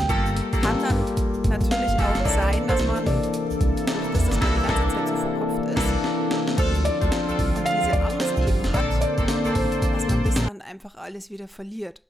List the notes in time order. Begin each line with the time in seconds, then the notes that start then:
Already playing: G3 A#3 F4 A4 G5
0.09 G1 G3 A#3 F4 G4 A4, kick, closed hi-hat, shaker
0.26 shaker
0.37 closed hi-hat
0.53 A#3 F4 G4 A4, kick, closed hi-hat, shaker
0.63 A1 G3 A#3 F4 A4, snare, closed hi-hat, shaker
0.80 shaker
0.90 G2 G3 A#3 F4 G4, kick, open hi-hat, shaker
1.07 closed hi-hat, shaker
1.17 kick, closed hi-hat, shaker
1.34 G1, shaker
1.44 G1, kick, closed hi-hat, shaker
1.61 kick, closed hi-hat, shaker
1.71 F5, snare, closed hi-hat, shaker
1.88 G1, shaker
1.98 F1 A#3 F4 G4 A4, kick, open hi-hat, shaker
2.15 G1, snare, closed hi-hat, shaker
2.20 C#5
2.25 C2 C3 E3 A#3 D4 E4 A4 D5, kick, closed hi-hat, shaker
2.42 shaker
2.53 closed hi-hat
2.69 A#3 D4 E4 A4 C5, kick, closed hi-hat, shaker
2.79 C2 E3 A#3 D4 A4, snare, closed hi-hat, shaker
2.96 shaker
3.06 C3 E3 A#3 D4 A4 D5, kick, open hi-hat, shaker
3.23 closed hi-hat, shaker
3.33 closed hi-hat, shaker
3.50 C2, shaker
3.61 C2, kick, closed hi-hat, shaker
3.77 closed hi-hat, shaker
3.87 snare, closed hi-hat, shaker
4.04 shaker
4.15 E2, kick, open hi-hat, shaker
4.31 G1, snare, closed hi-hat, shaker
4.41 C2 E3 A#3 D4 E4 A4, kick, snare, crash
4.69 C2 E3 A#3 D4 E4 A4, kick, snare
5.76 C2 E3 A#3 D4 E4 A4, kick, snare, crash
6.04 snare
6.31 snare
6.48 snare
6.58 D2 D3 F3 C4 D4 F4 A4 C5, kick, closed hi-hat, crash, shaker
6.74 shaker
6.85 D5, closed hi-hat, shaker
7.01 D2 C4 D4 F4 A4, kick, closed hi-hat, shaker
7.12 F3 C4 D4 A4, snare, closed hi-hat, shaker
7.28 C2 C4 D4 F4 A4, shaker
7.39 C2, kick, open hi-hat, shaker
7.56 closed hi-hat, shaker
7.66 F5, closed hi-hat, shaker
7.83 D2, shaker
7.93 D2 D5, kick, closed hi-hat, shaker
8.10 closed hi-hat, shaker
8.20 C5, snare, closed hi-hat, shaker
8.37 C2, shaker
8.47 G1, kick, open hi-hat, shaker
8.64 F1, snare, closed hi-hat, shaker
8.74 A#1 D3 A#3 C4 D4 G#4 A4 C5 D5, kick, closed hi-hat, tambourine, shaker
8.82 A4
8.90 shaker
9.01 D5, closed hi-hat, shaker
9.18 G1 A#3 C4 D4 A4, kick, closed hi-hat, shaker
9.28 D3 A#3 C4 A4, snare, closed hi-hat, tambourine, shaker
9.44 A1 A#3 C4 D4 A4, shaker
9.55 A1 C5, kick, open hi-hat, tambourine, shaker
9.72 closed hi-hat, shaker
9.82 kick, closed hi-hat, tambourine, shaker
9.99 A#1, shaker
10.09 A#1, kick, closed hi-hat, tambourine, shaker
10.26 kick, closed hi-hat, shaker
10.36 A#1, snare, closed hi-hat, tambourine, shaker